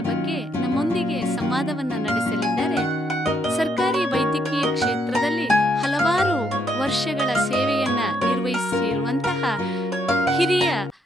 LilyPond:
<<
  \new Staff \with { instrumentName = "Mandolin" } { \time 4/4 \key ees \minor \tempo 4 = 88 r2. f''8 aes''8 | ges''8 ges''16 ees''16 ees''8 ces''16 des''8. des''16 ees''16 ges''8 bes''8 | aes''8 aes''16 f''16 f''8 des''16 ees''8. ees''16 f''16 ees''8 des''8 | des''8 bes'4 bes'4 des''16 f''16 ges''8 bes''8 | }
  \new Staff \with { instrumentName = "Nylon-string guitar" } { \time 4/4 \key ees \minor << { <ges des' f'>8 r16 <ges des' f'>8 <ges des' f'>8 <ges des' f'>16 <ges des' f'>8 r16 <ges des' f'>8 <ges des' f'>8 <des' ges' bes'>16~ | <des' ges' bes'>8. <des' ges' bes'>8. <des' ges' bes'>16 r16 <des' ges' bes'>8 r16 <des' ges' bes'>8. <des' ges' bes'>8 | <aes ces' f'>8 r16 <aes ces' f'>8. <aes ces' f'>8 <aes ces' f'>8. <aes ces' f'>8. <aes ces' f'>16 r16 | <des' f' bes'>8 r16 <des' f' bes'>8. <des' f' bes'>16 r16 <des' f' bes'>8. <des' f' bes'>8. <des' f' bes'>8 | } \\ { ees4 bes,4 ees4 bes,4 | ees4 bes,4 ees4 bes,4 | des4 aes,4 des4 aes,4 | ges4 des4 ges4 des4 | } >> }
>>